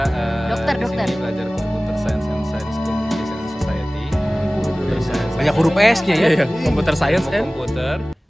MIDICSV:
0, 0, Header, 1, 7, 480
1, 0, Start_track
1, 0, Key_signature, 3, "minor"
1, 0, Tempo, 1016949
1, 25, Time_signature, 4, 2, 24, 8
1, 3837, End_track
2, 0, Start_track
2, 0, Title_t, "String section"
2, 0, Program_c, 0, 48
2, 28, Note_on_c, 0, 74, 59
2, 28, Note_on_c, 0, 81, 69
2, 29, Note_on_c, 0, 66, 66
2, 977, Note_off_c, 0, 81, 0
2, 985, Note_on_c, 0, 83, 75
2, 1928, Note_off_c, 0, 74, 0
2, 1936, Note_off_c, 0, 83, 0
2, 1943, Note_on_c, 0, 81, 72
2, 1945, Note_on_c, 0, 76, 57
2, 3837, Note_off_c, 0, 66, 0
2, 3837, Note_off_c, 0, 76, 0
2, 3837, Note_off_c, 0, 81, 0
2, 3837, End_track
3, 0, Start_track
3, 0, Title_t, "Grand piano"
3, 0, Program_c, 1, 0
3, 0, Control_c, 1, 64, 127
3, 22, Note_on_c, 1, 54, 62
3, 33, Control_c, 1, 64, 0
3, 112, Control_c, 1, 64, 127
3, 506, Note_on_c, 1, 62, 45
3, 509, Note_on_c, 1, 66, 53
3, 972, Note_off_c, 1, 62, 0
3, 973, Note_off_c, 1, 66, 0
3, 987, Note_on_c, 1, 62, 41
3, 987, Note_on_c, 1, 66, 50
3, 1452, Note_off_c, 1, 62, 0
3, 1452, Note_off_c, 1, 66, 0
3, 1466, Note_on_c, 1, 57, 45
3, 1468, Note_on_c, 1, 62, 44
3, 1469, Note_on_c, 1, 66, 49
3, 1925, Note_off_c, 1, 54, 0
3, 1931, Note_off_c, 1, 57, 0
3, 1932, Note_off_c, 1, 62, 0
3, 1933, Note_off_c, 1, 66, 0
3, 1947, Note_on_c, 1, 54, 66
3, 1952, Control_c, 1, 64, 0
3, 2028, Control_c, 1, 64, 127
3, 2423, Note_on_c, 1, 64, 48
3, 2424, Note_on_c, 1, 66, 47
3, 2426, Note_on_c, 1, 69, 54
3, 2890, Note_off_c, 1, 64, 0
3, 2891, Note_off_c, 1, 66, 0
3, 2891, Note_off_c, 1, 69, 0
3, 2906, Note_on_c, 1, 64, 46
3, 2907, Note_on_c, 1, 66, 43
3, 2910, Note_on_c, 1, 69, 53
3, 3372, Note_off_c, 1, 64, 0
3, 3372, Note_off_c, 1, 66, 0
3, 3373, Note_off_c, 1, 69, 0
3, 3383, Note_on_c, 1, 64, 47
3, 3387, Note_on_c, 1, 66, 42
3, 3388, Note_on_c, 1, 69, 52
3, 3837, Note_off_c, 1, 54, 0
3, 3837, Note_off_c, 1, 64, 0
3, 3837, Note_off_c, 1, 66, 0
3, 3837, Note_off_c, 1, 69, 0
3, 3837, End_track
4, 0, Start_track
4, 0, Title_t, "Steel-string acoustic guitar"
4, 0, Program_c, 2, 25
4, 23, Note_on_c, 2, 50, 64
4, 26, Note_on_c, 2, 54, 75
4, 28, Note_on_c, 2, 62, 69
4, 31, Note_on_c, 2, 66, 71
4, 33, Note_on_c, 2, 69, 76
4, 499, Note_off_c, 2, 54, 0
4, 500, Note_off_c, 2, 62, 0
4, 501, Note_on_c, 2, 54, 55
4, 505, Note_off_c, 2, 50, 0
4, 506, Note_on_c, 2, 62, 56
4, 508, Note_off_c, 2, 66, 0
4, 510, Note_on_c, 2, 66, 58
4, 511, Note_off_c, 2, 69, 0
4, 513, Note_on_c, 2, 69, 58
4, 743, Note_off_c, 2, 54, 0
4, 743, Note_off_c, 2, 66, 0
4, 746, Note_off_c, 2, 62, 0
4, 749, Note_on_c, 2, 66, 41
4, 750, Note_off_c, 2, 69, 0
4, 754, Note_on_c, 2, 62, 40
4, 1461, Note_off_c, 2, 62, 0
4, 1462, Note_on_c, 2, 54, 57
4, 1467, Note_on_c, 2, 62, 59
4, 1469, Note_off_c, 2, 66, 0
4, 1471, Note_on_c, 2, 66, 63
4, 1474, Note_on_c, 2, 69, 57
4, 1696, Note_off_c, 2, 69, 0
4, 1701, Note_on_c, 2, 69, 53
4, 1703, Note_off_c, 2, 66, 0
4, 1704, Note_off_c, 2, 54, 0
4, 1706, Note_off_c, 2, 62, 0
4, 1709, Note_on_c, 2, 66, 45
4, 1714, Note_on_c, 2, 62, 46
4, 1942, Note_on_c, 2, 54, 72
4, 1943, Note_off_c, 2, 69, 0
4, 1944, Note_off_c, 2, 62, 0
4, 1946, Note_on_c, 2, 61, 71
4, 1947, Note_off_c, 2, 66, 0
4, 1949, Note_on_c, 2, 64, 82
4, 2415, Note_off_c, 2, 54, 0
4, 2420, Note_off_c, 2, 61, 0
4, 2421, Note_on_c, 2, 54, 61
4, 2424, Note_off_c, 2, 64, 0
4, 2426, Note_on_c, 2, 61, 57
4, 2429, Note_on_c, 2, 64, 63
4, 2433, Note_on_c, 2, 69, 61
4, 2654, Note_off_c, 2, 69, 0
4, 2660, Note_on_c, 2, 69, 49
4, 2661, Note_off_c, 2, 64, 0
4, 2663, Note_off_c, 2, 54, 0
4, 2666, Note_off_c, 2, 61, 0
4, 2666, Note_on_c, 2, 64, 42
4, 2673, Note_on_c, 2, 61, 38
4, 3380, Note_off_c, 2, 61, 0
4, 3381, Note_on_c, 2, 54, 58
4, 3383, Note_off_c, 2, 64, 0
4, 3386, Note_on_c, 2, 61, 67
4, 3389, Note_on_c, 2, 64, 64
4, 3392, Note_off_c, 2, 69, 0
4, 3394, Note_on_c, 2, 69, 68
4, 3614, Note_off_c, 2, 69, 0
4, 3620, Note_on_c, 2, 69, 59
4, 3623, Note_off_c, 2, 54, 0
4, 3623, Note_off_c, 2, 64, 0
4, 3626, Note_off_c, 2, 61, 0
4, 3629, Note_on_c, 2, 64, 53
4, 3634, Note_on_c, 2, 61, 51
4, 3837, Note_off_c, 2, 61, 0
4, 3837, Note_off_c, 2, 64, 0
4, 3837, Note_off_c, 2, 69, 0
4, 3837, End_track
5, 0, Start_track
5, 0, Title_t, "Bass clarinet"
5, 0, Program_c, 3, 71
5, 35, Note_on_c, 3, 54, 98
5, 751, Note_on_c, 3, 56, 109
5, 758, Note_off_c, 3, 54, 0
5, 1226, Note_off_c, 3, 56, 0
5, 1229, Note_on_c, 3, 57, 104
5, 1688, Note_off_c, 3, 57, 0
5, 1708, Note_on_c, 3, 54, 87
5, 1783, Note_off_c, 3, 54, 0
5, 1948, Note_on_c, 3, 56, 109
5, 2280, Note_off_c, 3, 56, 0
5, 2430, Note_on_c, 3, 54, 98
5, 2908, Note_on_c, 3, 52, 89
5, 2916, Note_off_c, 3, 54, 0
5, 3627, Note_off_c, 3, 52, 0
5, 3837, End_track
6, 0, Start_track
6, 0, Title_t, "Fingered electric bass"
6, 0, Program_c, 4, 33
6, 25, Note_on_c, 4, 38, 93
6, 727, Note_off_c, 4, 38, 0
6, 743, Note_on_c, 4, 33, 77
6, 968, Note_off_c, 4, 33, 0
6, 984, Note_on_c, 4, 38, 100
6, 1686, Note_off_c, 4, 38, 0
6, 1706, Note_on_c, 4, 37, 75
6, 1946, Note_on_c, 4, 30, 105
6, 1953, Note_off_c, 4, 37, 0
6, 2287, Note_off_c, 4, 30, 0
6, 2304, Note_on_c, 4, 33, 77
6, 3126, Note_off_c, 4, 33, 0
6, 3143, Note_on_c, 4, 30, 79
6, 3606, Note_off_c, 4, 30, 0
6, 3624, Note_on_c, 4, 38, 89
6, 3837, Note_off_c, 4, 38, 0
6, 3837, End_track
7, 0, Start_track
7, 0, Title_t, "Drums"
7, 25, Note_on_c, 9, 42, 90
7, 26, Note_on_c, 9, 36, 111
7, 72, Note_off_c, 9, 42, 0
7, 73, Note_off_c, 9, 36, 0
7, 266, Note_on_c, 9, 42, 73
7, 313, Note_off_c, 9, 42, 0
7, 505, Note_on_c, 9, 42, 84
7, 509, Note_on_c, 9, 38, 111
7, 553, Note_off_c, 9, 42, 0
7, 556, Note_off_c, 9, 38, 0
7, 746, Note_on_c, 9, 42, 69
7, 793, Note_off_c, 9, 42, 0
7, 985, Note_on_c, 9, 36, 95
7, 985, Note_on_c, 9, 42, 95
7, 1032, Note_off_c, 9, 36, 0
7, 1032, Note_off_c, 9, 42, 0
7, 1227, Note_on_c, 9, 42, 68
7, 1274, Note_off_c, 9, 42, 0
7, 1347, Note_on_c, 9, 42, 52
7, 1395, Note_off_c, 9, 42, 0
7, 1467, Note_on_c, 9, 42, 92
7, 1469, Note_on_c, 9, 38, 107
7, 1515, Note_off_c, 9, 42, 0
7, 1516, Note_off_c, 9, 38, 0
7, 1705, Note_on_c, 9, 36, 91
7, 1705, Note_on_c, 9, 42, 74
7, 1753, Note_off_c, 9, 36, 0
7, 1753, Note_off_c, 9, 42, 0
7, 1946, Note_on_c, 9, 36, 112
7, 1947, Note_on_c, 9, 42, 83
7, 1993, Note_off_c, 9, 36, 0
7, 1995, Note_off_c, 9, 42, 0
7, 2189, Note_on_c, 9, 42, 78
7, 2237, Note_off_c, 9, 42, 0
7, 2426, Note_on_c, 9, 42, 89
7, 2429, Note_on_c, 9, 38, 110
7, 2473, Note_off_c, 9, 42, 0
7, 2476, Note_off_c, 9, 38, 0
7, 2665, Note_on_c, 9, 42, 71
7, 2713, Note_off_c, 9, 42, 0
7, 2904, Note_on_c, 9, 42, 91
7, 2951, Note_off_c, 9, 42, 0
7, 3143, Note_on_c, 9, 42, 67
7, 3144, Note_on_c, 9, 36, 86
7, 3190, Note_off_c, 9, 42, 0
7, 3191, Note_off_c, 9, 36, 0
7, 3265, Note_on_c, 9, 42, 52
7, 3313, Note_off_c, 9, 42, 0
7, 3386, Note_on_c, 9, 42, 92
7, 3387, Note_on_c, 9, 38, 108
7, 3433, Note_off_c, 9, 42, 0
7, 3435, Note_off_c, 9, 38, 0
7, 3624, Note_on_c, 9, 42, 76
7, 3672, Note_off_c, 9, 42, 0
7, 3837, End_track
0, 0, End_of_file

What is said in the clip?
eh, Dokter, di dokter. sini belajar Computer Science and Science Communication and Society. Waduh, Computer Science banyak huruf S-nya ya. Iya, Computer science ilmu and komputer